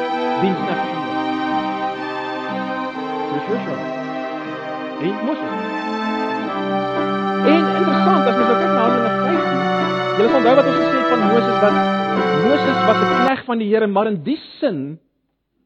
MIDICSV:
0, 0, Header, 1, 11, 480
1, 0, Start_track
1, 0, Tempo, 947867
1, 294, Time_signature, 3, 2, 24, 8
1, 1257, Tempo, 998336
1, 2697, Tempo, 977199
1, 3657, Tempo, 943396
1, 6634, End_track
2, 0, Start_track
2, 0, Title_t, "Flute"
2, 0, Program_c, 0, 73
2, 3183, Note_on_c, 0, 88, 47
2, 5081, Note_off_c, 0, 88, 0
2, 5110, Note_on_c, 0, 88, 53
2, 5578, Note_off_c, 0, 88, 0
2, 5590, Note_on_c, 0, 88, 51
2, 6058, Note_off_c, 0, 88, 0
2, 6068, Note_on_c, 0, 88, 55
2, 6634, Note_off_c, 0, 88, 0
2, 6634, End_track
3, 0, Start_track
3, 0, Title_t, "Violin section"
3, 0, Program_c, 1, 48
3, 0, Note_on_c, 1, 79, 76
3, 280, Note_off_c, 1, 79, 0
3, 286, Note_on_c, 1, 79, 74
3, 996, Note_off_c, 1, 79, 0
3, 1012, Note_on_c, 1, 81, 58
3, 1256, Note_on_c, 1, 79, 62
3, 1257, Note_off_c, 1, 81, 0
3, 1730, Note_off_c, 1, 79, 0
3, 1734, Note_on_c, 1, 76, 58
3, 2205, Note_on_c, 1, 75, 44
3, 2209, Note_off_c, 1, 76, 0
3, 2691, Note_on_c, 1, 81, 61
3, 2696, Note_off_c, 1, 75, 0
3, 3160, Note_off_c, 1, 81, 0
3, 3181, Note_on_c, 1, 79, 57
3, 4621, Note_off_c, 1, 79, 0
3, 4626, Note_on_c, 1, 78, 67
3, 5104, Note_off_c, 1, 78, 0
3, 5105, Note_on_c, 1, 76, 71
3, 5576, Note_off_c, 1, 76, 0
3, 5581, Note_on_c, 1, 79, 73
3, 6063, Note_off_c, 1, 79, 0
3, 6063, Note_on_c, 1, 78, 78
3, 6634, Note_off_c, 1, 78, 0
3, 6634, End_track
4, 0, Start_track
4, 0, Title_t, "Oboe"
4, 0, Program_c, 2, 68
4, 3188, Note_on_c, 2, 74, 45
4, 5084, Note_off_c, 2, 74, 0
4, 5099, Note_on_c, 2, 74, 45
4, 5573, Note_off_c, 2, 74, 0
4, 5588, Note_on_c, 2, 74, 46
4, 6062, Note_on_c, 2, 72, 54
4, 6069, Note_off_c, 2, 74, 0
4, 6634, Note_off_c, 2, 72, 0
4, 6634, End_track
5, 0, Start_track
5, 0, Title_t, "Violin section"
5, 0, Program_c, 3, 48
5, 0, Note_on_c, 3, 71, 57
5, 57, Note_off_c, 3, 71, 0
5, 59, Note_on_c, 3, 69, 49
5, 290, Note_off_c, 3, 69, 0
5, 292, Note_on_c, 3, 67, 51
5, 528, Note_off_c, 3, 67, 0
5, 534, Note_on_c, 3, 67, 51
5, 1244, Note_off_c, 3, 67, 0
5, 1256, Note_on_c, 3, 72, 48
5, 1488, Note_on_c, 3, 69, 43
5, 1492, Note_off_c, 3, 72, 0
5, 1728, Note_off_c, 3, 69, 0
5, 1732, Note_on_c, 3, 67, 34
5, 2698, Note_off_c, 3, 67, 0
5, 2700, Note_on_c, 3, 81, 49
5, 3165, Note_off_c, 3, 81, 0
5, 3191, Note_on_c, 3, 79, 47
5, 4626, Note_off_c, 3, 79, 0
5, 4631, Note_on_c, 3, 78, 59
5, 5096, Note_off_c, 3, 78, 0
5, 5106, Note_on_c, 3, 76, 55
5, 5583, Note_on_c, 3, 79, 62
5, 5586, Note_off_c, 3, 76, 0
5, 6064, Note_off_c, 3, 79, 0
5, 6069, Note_on_c, 3, 78, 63
5, 6634, Note_off_c, 3, 78, 0
5, 6634, End_track
6, 0, Start_track
6, 0, Title_t, "Clarinet"
6, 0, Program_c, 4, 71
6, 2690, Note_on_c, 4, 69, 50
6, 3191, Note_on_c, 4, 67, 52
6, 3199, Note_off_c, 4, 69, 0
6, 4626, Note_off_c, 4, 67, 0
6, 4631, Note_on_c, 4, 66, 62
6, 5094, Note_on_c, 4, 64, 54
6, 5102, Note_off_c, 4, 66, 0
6, 5575, Note_on_c, 4, 67, 60
6, 5583, Note_off_c, 4, 64, 0
6, 5920, Note_off_c, 4, 67, 0
6, 6075, Note_on_c, 4, 66, 69
6, 6634, Note_off_c, 4, 66, 0
6, 6634, End_track
7, 0, Start_track
7, 0, Title_t, "Viola section"
7, 0, Program_c, 5, 48
7, 61, Note_on_c, 5, 59, 45
7, 61, Note_on_c, 5, 64, 40
7, 291, Note_off_c, 5, 64, 0
7, 292, Note_off_c, 5, 59, 0
7, 298, Note_on_c, 5, 60, 45
7, 301, Note_on_c, 5, 63, 46
7, 527, Note_off_c, 5, 63, 0
7, 529, Note_off_c, 5, 60, 0
7, 533, Note_on_c, 5, 63, 45
7, 535, Note_on_c, 5, 60, 45
7, 1005, Note_off_c, 5, 63, 0
7, 1006, Note_off_c, 5, 60, 0
7, 1012, Note_on_c, 5, 63, 42
7, 1015, Note_on_c, 5, 60, 38
7, 1482, Note_off_c, 5, 63, 0
7, 1483, Note_off_c, 5, 60, 0
7, 1495, Note_on_c, 5, 60, 34
7, 1496, Note_on_c, 5, 51, 36
7, 1960, Note_off_c, 5, 60, 0
7, 1961, Note_off_c, 5, 51, 0
7, 1974, Note_on_c, 5, 60, 35
7, 1975, Note_on_c, 5, 51, 36
7, 2445, Note_off_c, 5, 60, 0
7, 2446, Note_off_c, 5, 51, 0
7, 2456, Note_on_c, 5, 63, 34
7, 2458, Note_on_c, 5, 60, 33
7, 2934, Note_off_c, 5, 63, 0
7, 2935, Note_off_c, 5, 60, 0
7, 2945, Note_on_c, 5, 60, 28
7, 2945, Note_on_c, 5, 63, 29
7, 3179, Note_off_c, 5, 60, 0
7, 3179, Note_off_c, 5, 63, 0
7, 3190, Note_on_c, 5, 62, 40
7, 3190, Note_on_c, 5, 64, 42
7, 3229, Note_off_c, 5, 62, 0
7, 3229, Note_off_c, 5, 64, 0
7, 3422, Note_on_c, 5, 62, 36
7, 3425, Note_on_c, 5, 64, 38
7, 3461, Note_off_c, 5, 62, 0
7, 3464, Note_off_c, 5, 64, 0
7, 3659, Note_on_c, 5, 62, 38
7, 3660, Note_on_c, 5, 64, 40
7, 3700, Note_off_c, 5, 62, 0
7, 3701, Note_off_c, 5, 64, 0
7, 3901, Note_on_c, 5, 64, 38
7, 3902, Note_on_c, 5, 62, 38
7, 3942, Note_off_c, 5, 64, 0
7, 3943, Note_off_c, 5, 62, 0
7, 4140, Note_on_c, 5, 62, 39
7, 4141, Note_on_c, 5, 64, 40
7, 4181, Note_off_c, 5, 62, 0
7, 4182, Note_off_c, 5, 64, 0
7, 4379, Note_on_c, 5, 62, 38
7, 4380, Note_on_c, 5, 64, 40
7, 4420, Note_off_c, 5, 62, 0
7, 4421, Note_off_c, 5, 64, 0
7, 4626, Note_on_c, 5, 62, 44
7, 4627, Note_on_c, 5, 64, 43
7, 4666, Note_off_c, 5, 62, 0
7, 4668, Note_off_c, 5, 64, 0
7, 4860, Note_on_c, 5, 62, 40
7, 4862, Note_on_c, 5, 64, 42
7, 4901, Note_off_c, 5, 62, 0
7, 4903, Note_off_c, 5, 64, 0
7, 5104, Note_on_c, 5, 62, 42
7, 5104, Note_on_c, 5, 64, 42
7, 5145, Note_off_c, 5, 62, 0
7, 5145, Note_off_c, 5, 64, 0
7, 5344, Note_on_c, 5, 62, 41
7, 5344, Note_on_c, 5, 64, 41
7, 5384, Note_off_c, 5, 62, 0
7, 5385, Note_off_c, 5, 64, 0
7, 5579, Note_on_c, 5, 64, 45
7, 5580, Note_on_c, 5, 62, 45
7, 5619, Note_off_c, 5, 64, 0
7, 5621, Note_off_c, 5, 62, 0
7, 5824, Note_on_c, 5, 64, 41
7, 5825, Note_on_c, 5, 62, 44
7, 5864, Note_off_c, 5, 64, 0
7, 5865, Note_off_c, 5, 62, 0
7, 6063, Note_on_c, 5, 60, 53
7, 6063, Note_on_c, 5, 64, 51
7, 6103, Note_off_c, 5, 60, 0
7, 6103, Note_off_c, 5, 64, 0
7, 6304, Note_on_c, 5, 60, 44
7, 6306, Note_on_c, 5, 64, 44
7, 6345, Note_off_c, 5, 60, 0
7, 6347, Note_off_c, 5, 64, 0
7, 6539, Note_on_c, 5, 60, 46
7, 6539, Note_on_c, 5, 64, 47
7, 6579, Note_off_c, 5, 60, 0
7, 6580, Note_off_c, 5, 64, 0
7, 6634, End_track
8, 0, Start_track
8, 0, Title_t, "Harp"
8, 0, Program_c, 6, 46
8, 201, Note_on_c, 6, 48, 41
8, 247, Note_on_c, 6, 60, 35
8, 270, Note_on_c, 6, 51, 35
8, 2129, Note_off_c, 6, 48, 0
8, 2173, Note_off_c, 6, 60, 0
8, 2195, Note_off_c, 6, 51, 0
8, 3092, Note_on_c, 6, 48, 36
8, 3116, Note_on_c, 6, 60, 32
8, 3137, Note_on_c, 6, 62, 30
8, 3159, Note_on_c, 6, 64, 30
8, 5057, Note_off_c, 6, 48, 0
8, 5081, Note_off_c, 6, 60, 0
8, 5103, Note_off_c, 6, 62, 0
8, 5125, Note_off_c, 6, 64, 0
8, 5974, Note_on_c, 6, 45, 43
8, 5996, Note_on_c, 6, 48, 36
8, 6018, Note_on_c, 6, 64, 36
8, 6041, Note_on_c, 6, 69, 37
8, 6634, Note_off_c, 6, 45, 0
8, 6634, Note_off_c, 6, 48, 0
8, 6634, Note_off_c, 6, 64, 0
8, 6634, Note_off_c, 6, 69, 0
8, 6634, End_track
9, 0, Start_track
9, 0, Title_t, "French horn section"
9, 0, Program_c, 7, 60
9, 2697, Note_on_c, 7, 57, 49
9, 3163, Note_off_c, 7, 57, 0
9, 3179, Note_on_c, 7, 55, 47
9, 4612, Note_on_c, 7, 54, 56
9, 4620, Note_off_c, 7, 55, 0
9, 5087, Note_off_c, 7, 54, 0
9, 5095, Note_on_c, 7, 52, 55
9, 5580, Note_off_c, 7, 52, 0
9, 5581, Note_on_c, 7, 55, 59
9, 6053, Note_off_c, 7, 55, 0
9, 6067, Note_on_c, 7, 54, 67
9, 6634, Note_off_c, 7, 54, 0
9, 6634, End_track
10, 0, Start_track
10, 0, Title_t, "Cello section"
10, 0, Program_c, 8, 48
10, 0, Note_on_c, 8, 40, 60
10, 225, Note_off_c, 8, 40, 0
10, 294, Note_on_c, 8, 36, 60
10, 704, Note_off_c, 8, 36, 0
10, 778, Note_on_c, 8, 36, 52
10, 1191, Note_off_c, 8, 36, 0
10, 1259, Note_on_c, 8, 36, 50
10, 1664, Note_off_c, 8, 36, 0
10, 1736, Note_on_c, 8, 36, 49
10, 2143, Note_off_c, 8, 36, 0
10, 2211, Note_on_c, 8, 36, 39
10, 2632, Note_off_c, 8, 36, 0
10, 2699, Note_on_c, 8, 36, 40
10, 2699, Note_on_c, 8, 57, 47
10, 3116, Note_off_c, 8, 36, 0
10, 3164, Note_off_c, 8, 57, 0
10, 3187, Note_on_c, 8, 55, 48
10, 4624, Note_off_c, 8, 55, 0
10, 4624, Note_on_c, 8, 54, 56
10, 5103, Note_off_c, 8, 54, 0
10, 5106, Note_on_c, 8, 52, 52
10, 5582, Note_on_c, 8, 55, 56
10, 5586, Note_off_c, 8, 52, 0
10, 6054, Note_off_c, 8, 55, 0
10, 6067, Note_on_c, 8, 54, 61
10, 6634, Note_off_c, 8, 54, 0
10, 6634, End_track
11, 0, Start_track
11, 0, Title_t, "Double bass section"
11, 0, Program_c, 10, 48
11, 3190, Note_on_c, 10, 36, 45
11, 3606, Note_off_c, 10, 36, 0
11, 3662, Note_on_c, 10, 36, 45
11, 4087, Note_off_c, 10, 36, 0
11, 4140, Note_on_c, 10, 36, 46
11, 4565, Note_off_c, 10, 36, 0
11, 4625, Note_on_c, 10, 36, 52
11, 5046, Note_off_c, 10, 36, 0
11, 5102, Note_on_c, 10, 36, 48
11, 5527, Note_off_c, 10, 36, 0
11, 5586, Note_on_c, 10, 36, 51
11, 6009, Note_off_c, 10, 36, 0
11, 6066, Note_on_c, 10, 33, 55
11, 6483, Note_off_c, 10, 33, 0
11, 6541, Note_on_c, 10, 33, 54
11, 6634, Note_off_c, 10, 33, 0
11, 6634, End_track
0, 0, End_of_file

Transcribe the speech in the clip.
diensknegte van die Here. Soos Joshua was. En Moses was. En interessant as mens nou kyk na Handelinge 15, julle sal onthou wat ons gesê het van Moses dat Moses was 'n knegg van die Here, maar in die sin